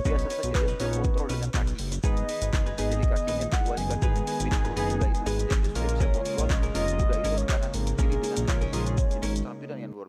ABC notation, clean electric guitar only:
X:1
M:4/4
L:1/16
Q:1/4=121
K:Bbphr
V:1 name="Clean electric guitar"
[^C^D=B]2 [CDB] [CDB] z [CDB] [CDB]2 z2 [CDB]2 z4 | [EAc]2 [EAc] [EAc] z [EAc] [EAc]2 z2 [EAc]2 z4 | [EAc]2 [EAc] [EAc] z [EAc] [EAc]2 z2 [EAc] [EAc] z4 | [DAB]2 [DAB] [DAB] z [DAB] [DAB]2 z2 [DAB]2 z4 |
[DAB]2 [DAB] [DAB] z [DAB] [DAB]2 z2 [DAB]2 z4 |]